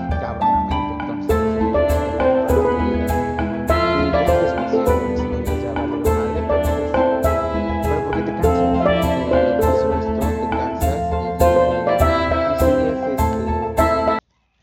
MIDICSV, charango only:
0, 0, Header, 1, 2, 480
1, 0, Start_track
1, 0, Key_signature, 0, "minor"
1, 0, Tempo, 594648
1, 80, Time_signature, 2, 2, 24, 8
1, 11453, End_track
2, 0, Start_track
2, 0, Title_t, "Charango"
2, 0, Program_c, 0, 24
2, 89, Note_on_c, 0, 74, 69
2, 93, Note_on_c, 0, 79, 75
2, 309, Note_off_c, 0, 74, 0
2, 330, Note_on_c, 0, 76, 66
2, 332, Note_off_c, 0, 79, 0
2, 335, Note_on_c, 0, 81, 73
2, 550, Note_off_c, 0, 76, 0
2, 571, Note_off_c, 0, 81, 0
2, 571, Note_on_c, 0, 79, 71
2, 575, Note_on_c, 0, 83, 93
2, 902, Note_off_c, 0, 79, 0
2, 904, Note_off_c, 0, 83, 0
2, 1045, Note_on_c, 0, 69, 66
2, 1049, Note_on_c, 0, 76, 78
2, 1050, Note_on_c, 0, 64, 72
2, 1053, Note_on_c, 0, 72, 75
2, 1053, Note_on_c, 0, 81, 79
2, 1275, Note_off_c, 0, 76, 0
2, 1279, Note_off_c, 0, 64, 0
2, 1282, Note_off_c, 0, 69, 0
2, 1283, Note_off_c, 0, 72, 0
2, 1285, Note_on_c, 0, 76, 51
2, 1288, Note_off_c, 0, 81, 0
2, 1289, Note_on_c, 0, 64, 57
2, 1292, Note_on_c, 0, 72, 66
2, 1297, Note_on_c, 0, 81, 67
2, 1390, Note_off_c, 0, 81, 0
2, 1397, Note_off_c, 0, 72, 0
2, 1400, Note_on_c, 0, 81, 48
2, 1404, Note_off_c, 0, 64, 0
2, 1404, Note_off_c, 0, 76, 0
2, 1407, Note_on_c, 0, 72, 48
2, 1414, Note_on_c, 0, 64, 43
2, 1520, Note_off_c, 0, 64, 0
2, 1521, Note_off_c, 0, 72, 0
2, 1522, Note_off_c, 0, 81, 0
2, 1527, Note_on_c, 0, 76, 86
2, 1528, Note_on_c, 0, 69, 76
2, 1530, Note_on_c, 0, 64, 98
2, 1531, Note_on_c, 0, 72, 84
2, 1533, Note_on_c, 0, 81, 87
2, 1757, Note_off_c, 0, 76, 0
2, 1763, Note_off_c, 0, 69, 0
2, 1764, Note_off_c, 0, 64, 0
2, 1765, Note_off_c, 0, 72, 0
2, 1766, Note_on_c, 0, 76, 62
2, 1769, Note_off_c, 0, 81, 0
2, 1773, Note_on_c, 0, 64, 66
2, 1775, Note_on_c, 0, 72, 62
2, 1780, Note_on_c, 0, 81, 65
2, 1879, Note_off_c, 0, 81, 0
2, 1885, Note_off_c, 0, 72, 0
2, 1885, Note_off_c, 0, 76, 0
2, 1889, Note_off_c, 0, 64, 0
2, 1889, Note_on_c, 0, 81, 61
2, 1895, Note_on_c, 0, 72, 47
2, 1898, Note_on_c, 0, 64, 51
2, 2002, Note_off_c, 0, 64, 0
2, 2003, Note_off_c, 0, 72, 0
2, 2006, Note_on_c, 0, 68, 74
2, 2006, Note_on_c, 0, 76, 65
2, 2007, Note_off_c, 0, 81, 0
2, 2011, Note_on_c, 0, 64, 79
2, 2013, Note_on_c, 0, 71, 76
2, 2015, Note_on_c, 0, 80, 80
2, 2238, Note_off_c, 0, 76, 0
2, 2244, Note_off_c, 0, 64, 0
2, 2246, Note_off_c, 0, 68, 0
2, 2247, Note_off_c, 0, 71, 0
2, 2247, Note_on_c, 0, 76, 60
2, 2250, Note_off_c, 0, 80, 0
2, 2254, Note_on_c, 0, 64, 63
2, 2257, Note_on_c, 0, 71, 58
2, 2261, Note_on_c, 0, 80, 69
2, 2361, Note_off_c, 0, 80, 0
2, 2365, Note_off_c, 0, 71, 0
2, 2366, Note_off_c, 0, 76, 0
2, 2369, Note_off_c, 0, 64, 0
2, 2370, Note_on_c, 0, 80, 60
2, 2375, Note_on_c, 0, 71, 49
2, 2380, Note_on_c, 0, 64, 46
2, 2483, Note_off_c, 0, 64, 0
2, 2488, Note_off_c, 0, 80, 0
2, 2490, Note_off_c, 0, 71, 0
2, 2493, Note_on_c, 0, 64, 94
2, 2493, Note_on_c, 0, 76, 80
2, 2494, Note_on_c, 0, 68, 86
2, 2500, Note_on_c, 0, 71, 91
2, 2502, Note_on_c, 0, 80, 89
2, 2723, Note_off_c, 0, 76, 0
2, 2727, Note_off_c, 0, 64, 0
2, 2729, Note_off_c, 0, 68, 0
2, 2732, Note_on_c, 0, 76, 71
2, 2733, Note_off_c, 0, 71, 0
2, 2733, Note_off_c, 0, 80, 0
2, 2737, Note_on_c, 0, 64, 73
2, 2743, Note_on_c, 0, 71, 72
2, 2746, Note_on_c, 0, 80, 74
2, 2840, Note_off_c, 0, 80, 0
2, 2845, Note_off_c, 0, 71, 0
2, 2849, Note_off_c, 0, 76, 0
2, 2850, Note_on_c, 0, 80, 57
2, 2851, Note_off_c, 0, 64, 0
2, 2855, Note_on_c, 0, 71, 49
2, 2860, Note_on_c, 0, 64, 43
2, 2966, Note_off_c, 0, 71, 0
2, 2968, Note_off_c, 0, 80, 0
2, 2970, Note_on_c, 0, 69, 77
2, 2973, Note_off_c, 0, 64, 0
2, 2973, Note_on_c, 0, 72, 70
2, 3194, Note_off_c, 0, 69, 0
2, 3204, Note_off_c, 0, 72, 0
2, 3204, Note_on_c, 0, 69, 56
2, 3213, Note_on_c, 0, 72, 63
2, 3219, Note_on_c, 0, 77, 63
2, 3320, Note_off_c, 0, 77, 0
2, 3325, Note_off_c, 0, 69, 0
2, 3326, Note_off_c, 0, 72, 0
2, 3329, Note_on_c, 0, 77, 56
2, 3338, Note_on_c, 0, 72, 43
2, 3444, Note_off_c, 0, 72, 0
2, 3445, Note_on_c, 0, 69, 89
2, 3447, Note_off_c, 0, 77, 0
2, 3453, Note_on_c, 0, 72, 86
2, 3456, Note_on_c, 0, 77, 82
2, 3683, Note_off_c, 0, 69, 0
2, 3689, Note_off_c, 0, 72, 0
2, 3691, Note_off_c, 0, 77, 0
2, 3693, Note_on_c, 0, 69, 62
2, 3702, Note_on_c, 0, 72, 74
2, 3708, Note_on_c, 0, 77, 69
2, 3803, Note_off_c, 0, 77, 0
2, 3809, Note_off_c, 0, 69, 0
2, 3809, Note_off_c, 0, 72, 0
2, 3813, Note_on_c, 0, 77, 54
2, 3824, Note_on_c, 0, 72, 44
2, 3929, Note_off_c, 0, 77, 0
2, 3934, Note_off_c, 0, 72, 0
2, 3937, Note_on_c, 0, 67, 66
2, 3943, Note_on_c, 0, 71, 72
2, 3943, Note_on_c, 0, 79, 72
2, 3945, Note_on_c, 0, 74, 72
2, 3947, Note_on_c, 0, 83, 80
2, 4170, Note_off_c, 0, 79, 0
2, 4172, Note_off_c, 0, 67, 0
2, 4174, Note_off_c, 0, 71, 0
2, 4175, Note_off_c, 0, 74, 0
2, 4176, Note_off_c, 0, 83, 0
2, 4180, Note_on_c, 0, 79, 58
2, 4183, Note_on_c, 0, 71, 57
2, 4185, Note_on_c, 0, 74, 58
2, 4190, Note_on_c, 0, 83, 70
2, 4282, Note_off_c, 0, 83, 0
2, 4292, Note_off_c, 0, 74, 0
2, 4292, Note_on_c, 0, 83, 46
2, 4293, Note_off_c, 0, 79, 0
2, 4294, Note_off_c, 0, 71, 0
2, 4302, Note_on_c, 0, 74, 48
2, 4305, Note_on_c, 0, 71, 43
2, 4404, Note_off_c, 0, 71, 0
2, 4408, Note_off_c, 0, 74, 0
2, 4409, Note_off_c, 0, 83, 0
2, 4413, Note_on_c, 0, 67, 79
2, 4414, Note_on_c, 0, 71, 84
2, 4414, Note_on_c, 0, 79, 89
2, 4418, Note_on_c, 0, 74, 82
2, 4421, Note_on_c, 0, 83, 89
2, 4639, Note_off_c, 0, 79, 0
2, 4646, Note_off_c, 0, 71, 0
2, 4649, Note_off_c, 0, 67, 0
2, 4649, Note_on_c, 0, 79, 65
2, 4650, Note_off_c, 0, 74, 0
2, 4654, Note_off_c, 0, 83, 0
2, 4656, Note_on_c, 0, 71, 60
2, 4660, Note_on_c, 0, 74, 69
2, 4664, Note_on_c, 0, 83, 75
2, 4765, Note_off_c, 0, 83, 0
2, 4767, Note_off_c, 0, 79, 0
2, 4771, Note_off_c, 0, 71, 0
2, 4771, Note_off_c, 0, 74, 0
2, 4775, Note_on_c, 0, 83, 53
2, 4780, Note_on_c, 0, 74, 45
2, 4784, Note_on_c, 0, 71, 47
2, 4889, Note_on_c, 0, 72, 81
2, 4891, Note_off_c, 0, 74, 0
2, 4891, Note_off_c, 0, 83, 0
2, 4893, Note_off_c, 0, 71, 0
2, 4894, Note_on_c, 0, 69, 77
2, 4894, Note_on_c, 0, 76, 68
2, 4896, Note_on_c, 0, 64, 68
2, 4897, Note_on_c, 0, 81, 89
2, 5123, Note_off_c, 0, 76, 0
2, 5128, Note_off_c, 0, 72, 0
2, 5130, Note_off_c, 0, 69, 0
2, 5131, Note_off_c, 0, 64, 0
2, 5132, Note_off_c, 0, 81, 0
2, 5133, Note_on_c, 0, 76, 55
2, 5141, Note_on_c, 0, 64, 65
2, 5141, Note_on_c, 0, 69, 56
2, 5144, Note_on_c, 0, 81, 65
2, 5247, Note_off_c, 0, 81, 0
2, 5249, Note_off_c, 0, 69, 0
2, 5249, Note_off_c, 0, 76, 0
2, 5254, Note_off_c, 0, 64, 0
2, 5256, Note_on_c, 0, 81, 52
2, 5259, Note_on_c, 0, 69, 47
2, 5265, Note_on_c, 0, 64, 44
2, 5370, Note_off_c, 0, 64, 0
2, 5371, Note_off_c, 0, 81, 0
2, 5372, Note_off_c, 0, 69, 0
2, 5372, Note_on_c, 0, 72, 79
2, 5375, Note_on_c, 0, 76, 84
2, 5380, Note_on_c, 0, 64, 91
2, 5381, Note_on_c, 0, 69, 85
2, 5383, Note_on_c, 0, 81, 83
2, 5600, Note_off_c, 0, 76, 0
2, 5609, Note_off_c, 0, 72, 0
2, 5610, Note_off_c, 0, 64, 0
2, 5610, Note_on_c, 0, 76, 62
2, 5614, Note_off_c, 0, 69, 0
2, 5615, Note_off_c, 0, 81, 0
2, 5620, Note_on_c, 0, 64, 57
2, 5623, Note_on_c, 0, 69, 70
2, 5624, Note_on_c, 0, 81, 69
2, 5726, Note_off_c, 0, 81, 0
2, 5728, Note_off_c, 0, 76, 0
2, 5730, Note_off_c, 0, 69, 0
2, 5733, Note_off_c, 0, 64, 0
2, 5736, Note_on_c, 0, 81, 54
2, 5740, Note_on_c, 0, 69, 50
2, 5744, Note_on_c, 0, 64, 49
2, 5850, Note_off_c, 0, 64, 0
2, 5851, Note_off_c, 0, 81, 0
2, 5853, Note_off_c, 0, 69, 0
2, 5855, Note_on_c, 0, 76, 67
2, 5856, Note_on_c, 0, 68, 69
2, 5860, Note_on_c, 0, 64, 75
2, 5860, Note_on_c, 0, 71, 75
2, 5864, Note_on_c, 0, 80, 75
2, 6074, Note_off_c, 0, 76, 0
2, 6080, Note_off_c, 0, 64, 0
2, 6084, Note_on_c, 0, 76, 58
2, 6086, Note_off_c, 0, 71, 0
2, 6087, Note_off_c, 0, 80, 0
2, 6090, Note_on_c, 0, 64, 59
2, 6091, Note_off_c, 0, 68, 0
2, 6096, Note_on_c, 0, 71, 66
2, 6097, Note_on_c, 0, 80, 70
2, 6201, Note_off_c, 0, 80, 0
2, 6205, Note_off_c, 0, 76, 0
2, 6207, Note_off_c, 0, 71, 0
2, 6208, Note_off_c, 0, 64, 0
2, 6211, Note_on_c, 0, 80, 55
2, 6216, Note_on_c, 0, 71, 51
2, 6224, Note_on_c, 0, 64, 48
2, 6322, Note_off_c, 0, 64, 0
2, 6322, Note_off_c, 0, 71, 0
2, 6323, Note_off_c, 0, 80, 0
2, 6326, Note_on_c, 0, 68, 84
2, 6329, Note_on_c, 0, 76, 81
2, 6331, Note_on_c, 0, 71, 83
2, 6332, Note_on_c, 0, 64, 87
2, 6333, Note_on_c, 0, 80, 96
2, 6555, Note_off_c, 0, 76, 0
2, 6556, Note_off_c, 0, 64, 0
2, 6563, Note_off_c, 0, 71, 0
2, 6565, Note_off_c, 0, 80, 0
2, 6565, Note_on_c, 0, 76, 72
2, 6566, Note_off_c, 0, 68, 0
2, 6566, Note_on_c, 0, 64, 74
2, 6572, Note_on_c, 0, 71, 72
2, 6575, Note_on_c, 0, 80, 75
2, 6678, Note_off_c, 0, 80, 0
2, 6682, Note_off_c, 0, 71, 0
2, 6686, Note_off_c, 0, 64, 0
2, 6686, Note_off_c, 0, 76, 0
2, 6688, Note_on_c, 0, 80, 56
2, 6691, Note_on_c, 0, 71, 52
2, 6701, Note_on_c, 0, 64, 51
2, 6800, Note_off_c, 0, 71, 0
2, 6803, Note_on_c, 0, 69, 67
2, 6807, Note_off_c, 0, 80, 0
2, 6808, Note_on_c, 0, 72, 79
2, 6812, Note_on_c, 0, 77, 89
2, 6814, Note_off_c, 0, 64, 0
2, 7040, Note_off_c, 0, 69, 0
2, 7048, Note_off_c, 0, 72, 0
2, 7049, Note_off_c, 0, 77, 0
2, 7050, Note_on_c, 0, 69, 59
2, 7057, Note_on_c, 0, 72, 67
2, 7060, Note_on_c, 0, 77, 69
2, 7159, Note_off_c, 0, 77, 0
2, 7166, Note_off_c, 0, 72, 0
2, 7168, Note_off_c, 0, 69, 0
2, 7169, Note_on_c, 0, 77, 58
2, 7182, Note_on_c, 0, 72, 40
2, 7288, Note_off_c, 0, 72, 0
2, 7288, Note_off_c, 0, 77, 0
2, 7292, Note_on_c, 0, 69, 84
2, 7298, Note_on_c, 0, 72, 83
2, 7518, Note_off_c, 0, 69, 0
2, 7524, Note_off_c, 0, 72, 0
2, 7527, Note_on_c, 0, 69, 62
2, 7534, Note_on_c, 0, 72, 63
2, 7539, Note_on_c, 0, 77, 75
2, 7636, Note_off_c, 0, 77, 0
2, 7642, Note_off_c, 0, 72, 0
2, 7645, Note_on_c, 0, 77, 59
2, 7647, Note_off_c, 0, 69, 0
2, 7656, Note_on_c, 0, 72, 44
2, 7752, Note_off_c, 0, 72, 0
2, 7762, Note_on_c, 0, 72, 67
2, 7764, Note_off_c, 0, 77, 0
2, 7767, Note_on_c, 0, 76, 79
2, 7770, Note_on_c, 0, 64, 65
2, 7770, Note_on_c, 0, 69, 75
2, 7772, Note_on_c, 0, 81, 74
2, 7989, Note_off_c, 0, 76, 0
2, 7993, Note_off_c, 0, 64, 0
2, 7998, Note_on_c, 0, 76, 59
2, 7999, Note_off_c, 0, 69, 0
2, 8002, Note_off_c, 0, 81, 0
2, 8003, Note_on_c, 0, 64, 63
2, 8004, Note_off_c, 0, 72, 0
2, 8009, Note_on_c, 0, 69, 60
2, 8012, Note_on_c, 0, 81, 63
2, 8115, Note_off_c, 0, 81, 0
2, 8120, Note_off_c, 0, 69, 0
2, 8122, Note_off_c, 0, 76, 0
2, 8124, Note_on_c, 0, 81, 56
2, 8125, Note_off_c, 0, 64, 0
2, 8129, Note_on_c, 0, 69, 50
2, 8135, Note_on_c, 0, 64, 41
2, 8234, Note_off_c, 0, 69, 0
2, 8235, Note_off_c, 0, 64, 0
2, 8238, Note_off_c, 0, 81, 0
2, 8240, Note_on_c, 0, 72, 72
2, 8244, Note_on_c, 0, 69, 94
2, 8244, Note_on_c, 0, 76, 88
2, 8245, Note_on_c, 0, 64, 85
2, 8248, Note_on_c, 0, 81, 88
2, 8474, Note_off_c, 0, 76, 0
2, 8479, Note_off_c, 0, 64, 0
2, 8483, Note_off_c, 0, 72, 0
2, 8484, Note_on_c, 0, 76, 66
2, 8485, Note_off_c, 0, 69, 0
2, 8485, Note_off_c, 0, 81, 0
2, 8489, Note_on_c, 0, 64, 62
2, 8495, Note_on_c, 0, 81, 78
2, 8496, Note_on_c, 0, 69, 71
2, 8598, Note_off_c, 0, 81, 0
2, 8603, Note_off_c, 0, 69, 0
2, 8605, Note_off_c, 0, 76, 0
2, 8607, Note_off_c, 0, 64, 0
2, 8607, Note_on_c, 0, 81, 52
2, 8613, Note_on_c, 0, 69, 49
2, 8616, Note_on_c, 0, 64, 49
2, 8714, Note_off_c, 0, 69, 0
2, 8723, Note_on_c, 0, 69, 83
2, 8727, Note_off_c, 0, 81, 0
2, 8728, Note_on_c, 0, 72, 79
2, 8731, Note_off_c, 0, 64, 0
2, 8734, Note_on_c, 0, 77, 93
2, 8958, Note_off_c, 0, 69, 0
2, 8962, Note_off_c, 0, 72, 0
2, 8967, Note_off_c, 0, 77, 0
2, 8968, Note_on_c, 0, 69, 74
2, 8972, Note_on_c, 0, 72, 77
2, 8977, Note_on_c, 0, 77, 82
2, 9067, Note_off_c, 0, 77, 0
2, 9073, Note_off_c, 0, 72, 0
2, 9076, Note_on_c, 0, 77, 57
2, 9087, Note_off_c, 0, 69, 0
2, 9092, Note_on_c, 0, 72, 50
2, 9193, Note_off_c, 0, 72, 0
2, 9195, Note_off_c, 0, 77, 0
2, 9200, Note_on_c, 0, 69, 93
2, 9203, Note_on_c, 0, 72, 93
2, 9205, Note_on_c, 0, 77, 95
2, 9434, Note_off_c, 0, 69, 0
2, 9444, Note_off_c, 0, 72, 0
2, 9444, Note_on_c, 0, 69, 74
2, 9445, Note_off_c, 0, 77, 0
2, 9452, Note_on_c, 0, 72, 70
2, 9456, Note_on_c, 0, 77, 70
2, 9559, Note_off_c, 0, 77, 0
2, 9564, Note_off_c, 0, 69, 0
2, 9565, Note_off_c, 0, 72, 0
2, 9569, Note_on_c, 0, 77, 59
2, 9579, Note_on_c, 0, 72, 48
2, 9677, Note_off_c, 0, 72, 0
2, 9681, Note_off_c, 0, 77, 0
2, 9684, Note_on_c, 0, 67, 74
2, 9684, Note_on_c, 0, 76, 79
2, 9686, Note_on_c, 0, 64, 81
2, 9687, Note_on_c, 0, 72, 78
2, 9688, Note_on_c, 0, 79, 89
2, 9913, Note_off_c, 0, 76, 0
2, 9917, Note_off_c, 0, 64, 0
2, 9919, Note_off_c, 0, 72, 0
2, 9922, Note_on_c, 0, 76, 65
2, 9924, Note_off_c, 0, 67, 0
2, 9926, Note_off_c, 0, 79, 0
2, 9927, Note_on_c, 0, 64, 67
2, 9928, Note_on_c, 0, 72, 66
2, 9935, Note_on_c, 0, 79, 73
2, 10037, Note_off_c, 0, 79, 0
2, 10043, Note_off_c, 0, 76, 0
2, 10045, Note_off_c, 0, 72, 0
2, 10046, Note_off_c, 0, 64, 0
2, 10047, Note_on_c, 0, 79, 62
2, 10054, Note_on_c, 0, 72, 50
2, 10057, Note_on_c, 0, 64, 46
2, 10154, Note_off_c, 0, 64, 0
2, 10157, Note_off_c, 0, 72, 0
2, 10158, Note_on_c, 0, 67, 85
2, 10159, Note_off_c, 0, 79, 0
2, 10162, Note_on_c, 0, 76, 96
2, 10164, Note_on_c, 0, 64, 95
2, 10166, Note_on_c, 0, 72, 98
2, 10168, Note_on_c, 0, 79, 93
2, 10388, Note_off_c, 0, 76, 0
2, 10390, Note_off_c, 0, 64, 0
2, 10393, Note_off_c, 0, 72, 0
2, 10397, Note_off_c, 0, 79, 0
2, 10397, Note_on_c, 0, 76, 63
2, 10400, Note_on_c, 0, 64, 65
2, 10401, Note_off_c, 0, 67, 0
2, 10403, Note_on_c, 0, 72, 76
2, 10407, Note_on_c, 0, 79, 75
2, 10504, Note_off_c, 0, 79, 0
2, 10511, Note_off_c, 0, 72, 0
2, 10513, Note_on_c, 0, 79, 55
2, 10514, Note_off_c, 0, 64, 0
2, 10521, Note_off_c, 0, 76, 0
2, 10521, Note_on_c, 0, 72, 55
2, 10523, Note_on_c, 0, 64, 55
2, 10628, Note_off_c, 0, 72, 0
2, 10631, Note_off_c, 0, 64, 0
2, 10636, Note_on_c, 0, 76, 91
2, 10638, Note_on_c, 0, 72, 98
2, 10639, Note_off_c, 0, 79, 0
2, 10640, Note_on_c, 0, 64, 98
2, 10644, Note_on_c, 0, 69, 94
2, 10646, Note_on_c, 0, 81, 103
2, 10862, Note_off_c, 0, 76, 0
2, 10869, Note_off_c, 0, 64, 0
2, 10870, Note_off_c, 0, 69, 0
2, 10871, Note_on_c, 0, 76, 78
2, 10875, Note_off_c, 0, 81, 0
2, 10879, Note_on_c, 0, 64, 67
2, 10880, Note_off_c, 0, 72, 0
2, 10880, Note_on_c, 0, 69, 72
2, 10885, Note_on_c, 0, 81, 81
2, 10986, Note_off_c, 0, 81, 0
2, 10995, Note_off_c, 0, 69, 0
2, 10996, Note_on_c, 0, 81, 57
2, 10997, Note_off_c, 0, 76, 0
2, 10998, Note_off_c, 0, 64, 0
2, 11005, Note_on_c, 0, 69, 56
2, 11008, Note_on_c, 0, 64, 48
2, 11109, Note_off_c, 0, 64, 0
2, 11111, Note_off_c, 0, 69, 0
2, 11112, Note_off_c, 0, 81, 0
2, 11115, Note_on_c, 0, 72, 92
2, 11117, Note_on_c, 0, 76, 97
2, 11118, Note_on_c, 0, 64, 98
2, 11121, Note_on_c, 0, 69, 93
2, 11122, Note_on_c, 0, 81, 102
2, 11348, Note_off_c, 0, 76, 0
2, 11354, Note_off_c, 0, 64, 0
2, 11356, Note_off_c, 0, 69, 0
2, 11357, Note_on_c, 0, 76, 69
2, 11358, Note_off_c, 0, 81, 0
2, 11359, Note_off_c, 0, 72, 0
2, 11363, Note_on_c, 0, 64, 69
2, 11365, Note_on_c, 0, 69, 76
2, 11367, Note_on_c, 0, 81, 76
2, 11453, Note_off_c, 0, 64, 0
2, 11453, Note_off_c, 0, 69, 0
2, 11453, Note_off_c, 0, 76, 0
2, 11453, Note_off_c, 0, 81, 0
2, 11453, End_track
0, 0, End_of_file